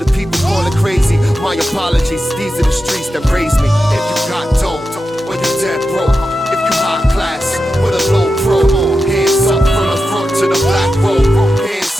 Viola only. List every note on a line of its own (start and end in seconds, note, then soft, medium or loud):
0.00 0.30 G4 medium
0.29 0.66 F4 medium
0.65 1.04 G4 medium
1.02 1.39 G#4 medium
1.40 1.77 G#4 medium
1.76 3.21 B4 loud
3.22 3.60 E5 loud
3.59 3.94 D5 loud
3.92 4.28 C5 loud
4.27 4.63 B4 medium
4.61 4.98 A4 loud
4.96 5.30 B4 loud
5.31 5.65 C5 loud
5.66 6.00 C5 loud
5.99 7.38 E5 loud
7.39 7.77 C5 loud
7.75 8.10 B4 loud
8.08 8.44 A4 loud
8.45 8.78 G4 loud
8.78 9.13 F4 loud
9.14 9.50 G4 loud
9.49 9.86 E5 loud
9.85 10.23 D5 loud
10.21 10.59 C#5 loud
10.59 10.96 B4 loud
10.96 11.35 A4 loud
11.34 11.67 B4 loud